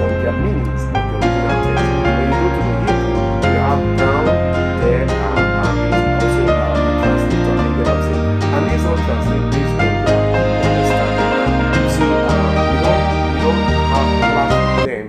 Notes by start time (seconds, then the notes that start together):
Already playing: F1 F3 G#3 C4 C5
0.39 C2
0.95 G#1 G4 G5
1.20 A#1 A#2 F3 A#3 C#4 F4 F5
1.49 A#3 C#4 F4 G#4 G#5
1.64 C2
1.77 A#2 F3 A#3 C#4 F4 G4 G5
2.05 C#2 A#3 C#4 F4 F5
2.32 F3 A#3 C#4 F4 A#4 A#5
2.60 A#1 A#3 C#4 F4
2.87 A#1 A#2 F3 A#3 C#4 F4 G4 G5
3.15 G1 A#3 C#4 F4
3.42 F1 F2 C3 F3 G#3 C4 F4 F5
3.70 F3 G#3 C4 F4
3.84 G#1
3.98 F2 C3 F3 G#3 C4 F4 F5
4.25 F1 F3 G#3 C4 D#4 F4 D#5
4.53 F3 G#3 C4 F4 F5
4.80 C2 F3 G#3 C4 F4
5.08 F2 C3 F3 G#3 C4 D#4 F4 D#5
5.36 G#1 F3 G#3 C4 F4 F5
5.63 A#1 A#2 F3 A#3 D4 F4
5.92 A#3 D4 F4 F5
6.06 C2
6.20 A#2 F3 A#3 D4 F4
6.47 D2 A#3 D4 D#4 F4 D#5
6.74 F3 A#3 D4 F4 D5
7.02 A#1 A#3 C4 D4 F4 C5
7.30 A#1 A#2 F3 A#3 D4 F4
7.57 D2 A#3 D4 F4 D5
7.85 D#2 D#3 G3 A#3 D#4 G4 D#5
8.13 A#3 D#4 G4
8.28 G2
8.41 D#3 A#3 D#4 G4
8.69 D#2 A#3 D#4 G4
8.96 D#3 A#3 D#4 G4
9.24 A#1 A#3 D#4 G4
9.52 D#3 A#3 D#4 G4
9.79 G1 A#3 D#4 F4 G4 F5
10.06 G#1 G#2 D#3 G#3 C4 D#4 F4 G#4 D#5 F5
10.34 G#3 C4 D#4 G#4 C5
10.63 G#1 G#2 D#3 G#3 C4 D#4 G#4
10.90 G#3 C4 D#4 G#4 C5
11.18 G#3 A#3 C4 D#4 G#4 A#4
11.32 C4 C5
11.46 C2 G#3 C4 D#4 G#4
11.59 A#3 A#4
11.73 G#2 D#3 G#3 C4 D#4 G#4 C5 D#5
11.92 C5
12.01 G#3 A#3 C4 D#4 G#4 A#4
12.28 D#2 D#3 G3 A#3 D#4 G4 G5
12.56 A#3 D#4 G4 D#5
12.71 D#2
12.83 D#2 D#3 G3 A#3 D#4 G4 D#5
13.11 A#3 D#4 G4
13.39 G3 A#3 D#4 G4 A#4 A#5
13.68 D#2 A#3 D#4 G4
13.95 D#3 G3 A#3 D#4 G4
14.22 A#1 A#3 D#4 F4 G4 F5
14.50 C2 C3 G3 C4 D#4 G4 C5 D#5 C6
14.77 G3 C4 D#4 G4 C5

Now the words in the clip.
on their meanings of the original text. When you go to the Hebrew, you have Brown there. Um, um, he's also um, a translator. You get what I'm saying? And these all translate based on their understanding. And you see, um, we don't we don't have clash with them